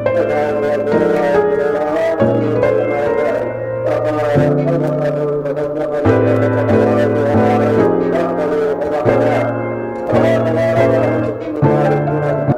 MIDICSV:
0, 0, Header, 1, 2, 480
1, 0, Start_track
1, 0, Tempo, 857143
1, 1478, Time_signature, 4, 2, 24, 8
1, 7012, End_track
2, 0, Start_track
2, 0, Title_t, "Felt piano"
2, 0, Program_c, 0, 0
2, 0, Control_c, 0, 64, 127
2, 0, Note_on_c, 0, 45, 59
2, 0, Note_on_c, 0, 55, 55
2, 0, Note_on_c, 0, 60, 65
2, 0, Note_on_c, 0, 74, 114
2, 33, Note_on_c, 0, 72, 99
2, 256, Note_off_c, 0, 45, 0
2, 258, Note_off_c, 0, 55, 0
2, 259, Note_off_c, 0, 60, 0
2, 513, Note_on_c, 0, 70, 103
2, 517, Note_on_c, 0, 53, 61
2, 521, Note_on_c, 0, 56, 54
2, 523, Note_on_c, 0, 63, 67
2, 526, Control_c, 0, 64, 0
2, 528, Note_off_c, 0, 74, 0
2, 530, Note_off_c, 0, 72, 0
2, 622, Control_c, 0, 64, 127
2, 739, Note_off_c, 0, 70, 0
2, 753, Note_on_c, 0, 68, 98
2, 837, Note_off_c, 0, 53, 0
2, 839, Note_off_c, 0, 56, 0
2, 840, Note_off_c, 0, 63, 0
2, 1231, Note_on_c, 0, 73, 89
2, 1236, Note_on_c, 0, 46, 60
2, 1239, Note_on_c, 0, 56, 52
2, 1242, Note_on_c, 0, 61, 65
2, 1247, Control_c, 0, 64, 0
2, 1250, Note_off_c, 0, 68, 0
2, 1331, Control_c, 0, 64, 127
2, 1430, Note_on_c, 0, 71, 76
2, 1442, Note_off_c, 0, 73, 0
2, 1471, Note_on_c, 0, 72, 98
2, 1474, Note_off_c, 0, 71, 0
2, 1712, Note_on_c, 0, 70, 93
2, 1722, Note_off_c, 0, 72, 0
2, 2415, Note_off_c, 0, 46, 0
2, 2416, Note_off_c, 0, 56, 0
2, 2418, Note_off_c, 0, 61, 0
2, 2432, Note_on_c, 0, 69, 81
2, 2437, Note_on_c, 0, 50, 58
2, 2440, Note_on_c, 0, 53, 54
2, 2444, Note_on_c, 0, 60, 67
2, 2445, Control_c, 0, 64, 0
2, 2457, Note_off_c, 0, 70, 0
2, 2552, Control_c, 0, 64, 127
2, 3133, Note_off_c, 0, 69, 0
2, 3375, Note_off_c, 0, 50, 0
2, 3377, Note_off_c, 0, 53, 0
2, 3379, Note_off_c, 0, 60, 0
2, 3387, Note_on_c, 0, 45, 109
2, 3393, Note_on_c, 0, 57, 98
2, 3399, Note_on_c, 0, 60, 101
2, 3404, Note_on_c, 0, 67, 96
2, 3405, Control_c, 0, 64, 0
2, 3410, Note_on_c, 0, 71, 111
2, 3488, Control_c, 0, 64, 127
2, 3625, Note_off_c, 0, 45, 0
2, 3628, Note_off_c, 0, 57, 0
2, 3631, Note_off_c, 0, 60, 0
2, 3634, Note_off_c, 0, 67, 0
2, 3636, Note_off_c, 0, 71, 0
2, 3747, Note_on_c, 0, 45, 82
2, 3752, Note_on_c, 0, 57, 71
2, 3757, Note_on_c, 0, 60, 70
2, 3763, Note_on_c, 0, 67, 74
2, 3769, Note_on_c, 0, 71, 90
2, 3985, Note_off_c, 0, 45, 0
2, 3987, Note_off_c, 0, 57, 0
2, 3990, Note_off_c, 0, 60, 0
2, 3993, Note_off_c, 0, 67, 0
2, 3996, Note_off_c, 0, 71, 0
2, 4107, Note_on_c, 0, 45, 85
2, 4111, Note_on_c, 0, 57, 79
2, 4117, Note_on_c, 0, 60, 78
2, 4122, Note_on_c, 0, 67, 78
2, 4128, Note_on_c, 0, 71, 94
2, 4342, Note_off_c, 0, 60, 0
2, 4345, Note_on_c, 0, 53, 88
2, 4351, Note_on_c, 0, 60, 82
2, 4353, Note_off_c, 0, 45, 0
2, 4354, Note_off_c, 0, 67, 0
2, 4355, Note_off_c, 0, 57, 0
2, 4356, Note_on_c, 0, 63, 88
2, 4362, Note_on_c, 0, 67, 85
2, 4363, Note_off_c, 0, 71, 0
2, 4365, Control_c, 0, 64, 0
2, 4367, Note_on_c, 0, 68, 99
2, 4470, Control_c, 0, 64, 127
2, 4928, Note_off_c, 0, 53, 0
2, 4931, Note_off_c, 0, 60, 0
2, 4933, Note_off_c, 0, 63, 0
2, 4936, Note_off_c, 0, 67, 0
2, 4939, Note_off_c, 0, 68, 0
2, 5067, Note_on_c, 0, 46, 87
2, 5072, Note_on_c, 0, 58, 83
2, 5077, Note_on_c, 0, 60, 63
2, 5083, Note_on_c, 0, 68, 80
2, 5086, Control_c, 0, 64, 0
2, 5089, Note_on_c, 0, 72, 97
2, 5114, Note_off_c, 0, 60, 0
2, 5114, Note_on_c, 0, 61, 81
2, 5171, Control_c, 0, 64, 127
2, 5553, Note_off_c, 0, 46, 0
2, 5555, Note_off_c, 0, 58, 0
2, 5561, Note_off_c, 0, 68, 0
2, 5564, Note_off_c, 0, 72, 0
2, 5576, Note_off_c, 0, 61, 0
2, 5667, Note_on_c, 0, 46, 84
2, 5673, Note_on_c, 0, 58, 73
2, 5678, Note_on_c, 0, 61, 72
2, 5684, Note_on_c, 0, 68, 70
2, 5690, Note_on_c, 0, 73, 89
2, 5905, Note_off_c, 0, 46, 0
2, 5908, Note_off_c, 0, 58, 0
2, 5911, Note_off_c, 0, 61, 0
2, 5913, Note_off_c, 0, 68, 0
2, 5916, Note_off_c, 0, 73, 0
2, 6028, Note_on_c, 0, 46, 88
2, 6033, Note_on_c, 0, 58, 77
2, 6039, Note_on_c, 0, 61, 86
2, 6044, Note_on_c, 0, 68, 83
2, 6049, Note_on_c, 0, 72, 98
2, 6273, Note_off_c, 0, 46, 0
2, 6276, Note_off_c, 0, 58, 0
2, 6279, Note_off_c, 0, 61, 0
2, 6281, Note_off_c, 0, 68, 0
2, 6284, Note_off_c, 0, 72, 0
2, 6287, Control_c, 0, 64, 0
2, 6376, Control_c, 0, 64, 127
2, 6507, Note_on_c, 0, 50, 89
2, 6513, Note_on_c, 0, 57, 80
2, 6518, Note_on_c, 0, 64, 81
2, 6518, Note_on_c, 0, 81, 69
2, 6523, Note_on_c, 0, 65, 77
2, 6529, Note_on_c, 0, 72, 93
2, 6630, Note_off_c, 0, 81, 0
2, 6638, Note_on_c, 0, 79, 67
2, 6750, Note_off_c, 0, 79, 0
2, 6758, Note_on_c, 0, 77, 69
2, 6823, Note_off_c, 0, 50, 0
2, 6825, Note_off_c, 0, 57, 0
2, 6828, Note_off_c, 0, 64, 0
2, 6831, Note_off_c, 0, 65, 0
2, 6834, Note_off_c, 0, 72, 0
2, 6870, Note_off_c, 0, 77, 0
2, 6877, Note_on_c, 0, 76, 66
2, 6987, Note_on_c, 0, 50, 76
2, 6989, Note_off_c, 0, 76, 0
2, 6993, Note_on_c, 0, 57, 67
2, 7012, Note_off_c, 0, 50, 0
2, 7012, Note_off_c, 0, 57, 0
2, 7012, End_track
0, 0, End_of_file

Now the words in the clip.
فسالت رسول الله صلى الله عليه وسلم عن ذلك فقال صدقة تصدق ليتصدق الله بها عليكم فاقبلوا صدقتها وهكذا رواه مسلم وعلى السنن